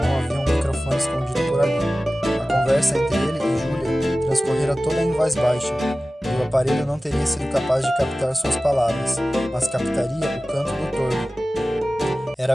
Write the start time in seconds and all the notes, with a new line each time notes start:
0.02 E2 E3 B3 D4 G#4 B4 F#5
0.30 D5
0.46 D2 E3 B3 D4 G#4 B4 C#5
0.73 E5
0.90 C#2 E3 B3 D4 G#4 B4 D5
1.21 F#4
1.35 B1 E3 B3 D4 G#4 B4
1.63 B3 D4 G#4 D5
1.79 A1 E3 G3 C#4 E4 A4 C#5
2.06 D5
2.23 A#1 E3 G3 C#4 E4 A4 E5
2.50 F5
2.66 C2 C3 G3 A#3 E4 G4 E5
2.95 A#4
3.11 E2 C3 G3 A#3 E4 G4 D5
3.40 A#3 E4 G4 C5
3.56 F1 F3 C4 E4 A4
3.85 C4 E4 A4
4.02 F3 C4 E4 A4
4.31 G4
4.44 C2 F3 C4 E4 A4
4.77 A4
4.90 F3 C4 E4 A4
5.12 A#4
5.21 C5
5.33 D2 D3 A3 C4 F#4 A4
5.37 D5
5.63 C4 F#4 A4
5.80 D3 A3 C4 F#4 A4
6.22 A1 D3 A3 C4 F#4 A4
6.67 D3 A3 C4 F#4 A4
7.10 D2 D3 F3 A#3 D4 G4
7.39 A#3 D4 G4
7.56 D3 F3 A#3 D4 G4 E5
7.84 F5
7.99 E2 D3 F3 A#3 D4 G4 E5
8.43 D2 D3 F3 A#3 D4 G4 E5
8.72 D5
8.88 C2 C3 G3 A#3 E4 G4
9.17 A#3 E4 G4 A#4
9.33 C3 G3 A#3 E4 G4 C5
9.62 E5
9.77 G1 C3 G3 A#3 E4 G4
10.22 C3 G3 A#3 E4 G4 E5
10.44 C#5
10.49 D5
10.65 G1 D3 F3 A#3 D4 G4 C5
10.93 A#3 D4 G4 A#4
11.10 D3 F3 A#3 D4 G4
11.29 G#4
11.37 A4
11.54 A#1 D3 F3 A#3 D4 G4
11.81 A#4
11.99 C2 D3 F3 A#3 D4 G4
12.27 D5